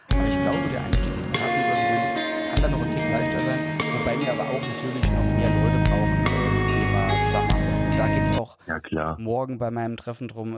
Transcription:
0.11 F#3 C#4, kick, closed hi-hat
0.52 A#3, closed hi-hat
0.93 F#3, kick, closed hi-hat
1.34 A#3 F4, cross-stick, closed hi-hat
1.76 C#4, closed hi-hat
2.15 D#4 F4, closed hi-hat
2.55 D#3 D#4, kick, closed hi-hat
2.98 A#3, closed hi-hat
3.39 D#3, closed hi-hat
3.80 A#3, cross-stick, closed hi-hat
4.21 C#4, closed hi-hat
4.62 F#4, closed hi-hat
5.03 G#1 G#2 D#4, kick, closed hi-hat
5.45 D#3, closed hi-hat
5.86 F#3, kick, closed hi-hat
6.26 B3 F#4, cross-stick, closed hi-hat
6.68 D#4, closed hi-hat
7.09 G#4, closed hi-hat
7.50 G#1 G#2 D#4, kick, closed hi-hat
7.92 C#3, closed hi-hat
8.33 G#3, closed hi-hat

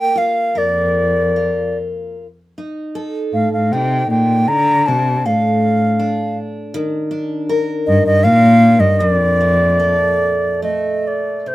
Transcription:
Already playing: A#3 F4 G5
0.16 F4 F5
0.55 F2 A#4 D5
1.36 F4
2.58 D#4
2.95 A4
3.32 A2 F5
3.53 A2 F5
3.72 C3 D#4 G5
4.09 A#2 G5
4.48 D3 A#5
4.86 C3 D4 A5
5.26 A2 A4 F5
5.99 D4
6.74 D#3
7.11 D4
7.49 A#4
7.86 G2 D#5
8.05 G2 D#5
8.24 A#2 D4 F5
8.79 G2 D#5
8.99 F#2 A#2 D#5
9.10 F2 D5
9.41 A3
9.80 A4
10.62 A3 D#5
11.07 D5
11.46 C3 C5

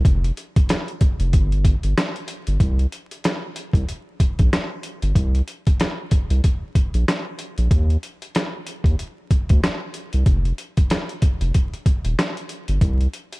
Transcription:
0.05 F1, kick, closed hi-hat
0.24 closed hi-hat
0.37 closed hi-hat
0.56 kick, closed hi-hat
0.69 cross-stick, snare, closed hi-hat
0.88 closed hi-hat
1.01 kick, closed hi-hat
1.20 F1, closed hi-hat
1.33 G1, kick, closed hi-hat
1.52 closed hi-hat
1.65 kick, closed hi-hat
1.83 G1, closed hi-hat
1.98 cross-stick, snare, closed hi-hat
2.16 closed hi-hat
2.28 closed hi-hat
2.47 G1, closed hi-hat
2.60 C2, kick, closed hi-hat
2.79 closed hi-hat
2.92 closed hi-hat
3.11 closed hi-hat
3.24 cross-stick, snare, closed hi-hat
3.56 closed hi-hat
3.73 C2, kick, closed hi-hat
3.89 closed hi-hat
4.20 kick, closed hi-hat
4.39 A#1, kick, closed hi-hat
4.53 cross-stick, snare, closed hi-hat
4.83 closed hi-hat
5.02 G1, closed hi-hat
5.15 C2, kick, closed hi-hat
5.35 closed hi-hat
5.48 closed hi-hat
5.67 kick, closed hi-hat
5.80 cross-stick, snare, closed hi-hat
6.11 kick, closed hi-hat
6.30 C2, closed hi-hat
6.44 kick, closed hi-hat
6.75 kick, closed hi-hat
6.94 A#1, closed hi-hat
7.08 cross-stick, snare, closed hi-hat
7.39 closed hi-hat
7.58 A#1, closed hi-hat
7.71 D#2, kick, closed hi-hat
7.90 closed hi-hat
8.03 closed hi-hat
8.22 closed hi-hat
8.35 cross-stick, snare, closed hi-hat
8.67 closed hi-hat
8.84 D#2, kick, closed hi-hat
8.99 closed hi-hat
9.31 kick, closed hi-hat
9.49 D2, kick, closed hi-hat
9.64 cross-stick, snare, closed hi-hat
9.94 closed hi-hat
10.13 C2, closed hi-hat
10.26 F1, kick, closed hi-hat
10.45 closed hi-hat
10.58 closed hi-hat
10.77 kick, closed hi-hat
10.90 cross-stick, snare, closed hi-hat
11.09 closed hi-hat
11.22 kick, closed hi-hat
11.41 F1, closed hi-hat
11.54 kick, closed hi-hat
11.74 closed hi-hat
11.86 kick, closed hi-hat
12.05 D#1, closed hi-hat
12.19 cross-stick, snare, closed hi-hat
12.37 closed hi-hat
12.49 closed hi-hat
12.68 G1, closed hi-hat
12.81 C2, kick, closed hi-hat
13.01 closed hi-hat
13.13 closed hi-hat
13.32 closed hi-hat

